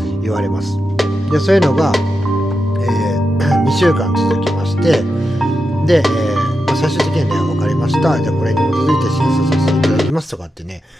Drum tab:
SD |------o---oro---|-----------ro--o|------o---oro---|------------oooo|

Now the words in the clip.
言われます。で、そういうのが、えー、 2週間続きまして、で、えーまあ、最終的にはね、分かりました。じゃあこれに基づいて審査させていただきますとかってね、